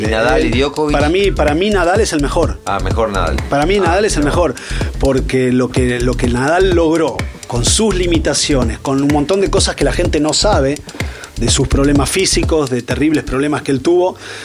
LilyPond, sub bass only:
\new Staff \with { instrumentName = "Sub bass" } { \clef bass \time 4/4 \key ees \mixolydian \tempo 4 = 126 r8 f,,16 ees,,8 r8 f,,16 r8 f,,16 c,16 r8 ees,,16 r16 | r8 f,,16 ees,,8 r8 f,,16 r8 f,,16 c,16 r8 ees,,16 r16 | r8 f,,16 ees,,8 r8 f,,16 r16 f,,16 r16 aes,,16 r4 | r8 f,,16 ees,,8 r8 f,,16 r4. r16 ees,,16 |
r8 f,,16 ees,,8 r8 f,,16 r4. r16 ees,,16 | r8 f,,16 ees,,8 r8 f,,16 r4. r16 ees,,16 | r8 f,,16 ees,,8 r8 f,,16 r4. r16 ees,,16 | }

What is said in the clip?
¿Y Eh, Nadal y Djokovic? Para mí, para mí Nadal es el mejor. Ah, mejor Nadal. Para mí Ah, Nadal es el mejor, porque lo que, lo que Nadal logró con sus limitaciones, con un montón de cosas que la gente no sabe, de sus problemas físicos, de terribles problemas que él tuvo,